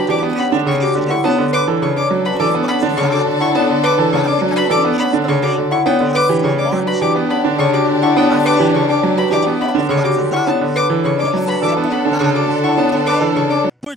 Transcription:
Already playing: D4 F#4 G4 B4
0.08 E3 G4 D5 D6
0.23 B3
0.38 C#4 F#5 B5
0.52 D3 D4
0.66 C#3 C#5 C#6
0.81 F#4 G4 D6
0.95 D3
1.09 E4 F#5 C#6
1.24 B3 D4 A4 C#5 A5
1.38 D3
1.53 B4 D6
1.68 E3 A4
1.82 C#3 C#5 C#6
1.96 C#4 D5 D6
2.11 F#3
2.25 F#4 B4 B5
2.39 E3 A4 D5 D6
2.55 B3
2.68 C#4 F#5 B5
2.83 D3 D4
2.97 C#3 C#5 C#6
3.12 F#4 A4 D6
3.26 D3
3.40 E4 F#5 C#6
3.55 B3 D4 C#5 A5
3.70 D3
3.83 B4 D6
3.98 E3 A4
4.13 C#3 C#5 C#6
4.27 C#4 D5 D6
4.41 F#3
4.56 F#4 B4 B5
4.70 E3 A4 D5 D6
4.85 B3
4.99 C#4 F#5 B5
5.13 D3 D4
5.28 C#3 C#5 C#6
5.42 F#4 A4 D6
5.58 D3
5.71 E4 F#5 C#6
5.86 B3 D4 G4 C#5 G5
6.00 D3
6.15 B4 D6
6.29 E3 G4
6.43 C#3 C#5 C#6
6.58 C#4 D5 D6
6.73 F#3
6.87 F#4 B4 B5
7.01 E3 G4 D5 D6
7.15 B3
7.30 C#4 F#5 B5
7.45 D3 D4
7.59 C#3 C#5 C#6
7.73 F#4 G4 D6
7.88 D3
8.02 E4 F#5 C#6
8.16 B3 D4 C#5 G5
8.31 D3
8.45 B4 D6
8.59 E3 G4
8.74 C#3 C#5 C#6
8.88 C#4 D5 D6
9.03 F#3
9.17 F#4 B4 B5
9.32 E3 G4 D5 D6
9.46 B3
9.60 C#4 F#5 B5
9.75 D3 D4
9.89 C#3 C#5 C#6
10.04 F#4 G4 D6
10.18 D3
10.33 E4 F#5 C#6
10.47 B3 D4 A4 C#5 A5
10.61 D3
10.76 B4 D6
10.90 E3 A4
11.04 C#3 C#5 C#6
11.18 C#4 D5 D6
11.34 F#3
11.47 F#4 B4 B5
11.62 E3 A4 D5 D6
11.77 B3
11.91 C#4 F#5 B5
12.05 D3 D4
12.20 C#3 C#5 C#6
12.34 F#4 A4 D6
12.49 D3
12.63 E4 F#5 C#6
12.77 B3 D4 C#5 A5
12.93 D3
13.06 B4 D6
13.21 E3 A4
13.35 C#3 C#5 C#6
13.49 C#4 D5 D6
13.64 F#3

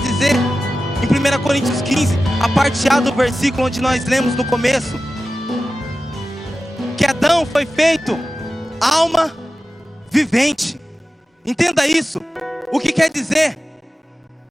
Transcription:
Already playing: G2 D3 E3 G3 B3 D4 G4 B4
0.00 G1
0.15 shaker
0.30 G1, snare, open hi-hat, shaker
0.61 G1 G2 D3 G3, shaker
0.79 shaker
0.95 G1, kick, open hi-hat, shaker
1.26 G1, shaker
1.43 shaker
1.60 G1, snare, shaker
1.93 G1, mid tom, shaker
2.10 floor tom, shaker
2.25 A1 A2 E3 A3 C4 G4 A4 B4, kick, crash
2.57 C5, open hi-hat
2.75 snare
2.90 snare, open hi-hat
3.22 E2 E3, kick, open hi-hat
3.54 kick, open hi-hat
3.87 A5, kick, open hi-hat
4.17 D2 D3 G5, snare, open hi-hat
4.52 open hi-hat
4.61 F#5
4.81 E5, kick, open hi-hat
5.15 A1 A2, open hi-hat
5.26 D5
5.48 snare, open hi-hat
5.70 C5
5.81 D2 D3, kick, open hi-hat
6.12 G2 G3 B4, kick, open hi-hat
6.37 A4
6.45 kick, open hi-hat
6.78 A1 A2, snare, open hi-hat
6.95 snare
7.09 D2 D3, open hi-hat
7.42 D2 D3, kick, open hi-hat
7.75 A5, open hi-hat
8.07 G5, snare, open hi-hat
8.39 A2 A3, kick, open hi-hat
8.50 F#5
8.72 E5, kick, open hi-hat
9.04 kick, open hi-hat
9.14 D5
9.36 G2 G3, snare, open hi-hat
9.58 C5
9.70 open hi-hat
10.01 B4, kick, open hi-hat
10.24 D5
10.34 D2 D3, open hi-hat
10.67 snare, open hi-hat
10.98 F2 F3, kick, open hi-hat
11.31 kick, open hi-hat
11.63 D2 D3 B5, kick, open hi-hat
11.95 A5, snare, open hi-hat
12.28 F2 F3, open hi-hat

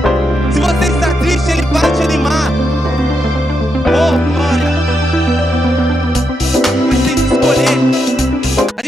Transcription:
0.04 C2 G#3 C4 D4 F4 G4 C5 F5 D6
0.19 D4
0.30 F4
0.44 C4
0.56 D4
0.70 F4
0.81 C4
0.95 D4
1.07 F4
1.21 C4
1.32 D4
1.46 F4
1.57 C4
1.71 D4
1.82 D2 A3 D4 E4 F4 C5
1.97 A3
2.08 A3
2.22 C4
2.34 D4
2.48 A3
2.59 C4
2.73 D4
2.85 A3
2.99 C4
3.10 D4
3.24 A3
3.35 C4
3.49 D4
3.61 A3
3.75 C4
3.85 E2 B3 D4 E4 G4 B4 D5 G5 E6
4.00 B3
4.12 B3
4.26 D4
4.37 E4
4.51 B3
4.62 D4
4.77 E4
4.88 B3
5.02 D4
5.13 E4, swell
5.27 B3
5.39 D5
5.53 B3
5.64 B3
5.78 B3
5.90 D4
6.04 B3
6.15 C2 B3 C4 B5 E6, closed hi-hat
6.29 C4
6.40 C2 E4, open hi-hat
6.53 B3 C4 D4 E4 G4 B4, closed hi-hat
6.65 G2 C4, clap, closed hi-hat
6.80 E4
6.91 C2 B3, open hi-hat
7.05 C4, closed hi-hat
7.17 G1 E4, closed hi-hat
7.30 B3 C4 D4 E4 G4 B4
7.41 C3 C4 D4 E4 G4 B4, open hi-hat
7.56 C3 E4, closed hi-hat
7.67 B3, clap, closed hi-hat
7.82 C4
7.93 E4, open hi-hat
8.07 B3, closed hi-hat
8.19 C2 C4 G#4 D6, closed hi-hat
8.33 D4
8.43 C2 F4, open hi-hat
8.57 G#3 C4 D4 F4 G4 C5, closed hi-hat

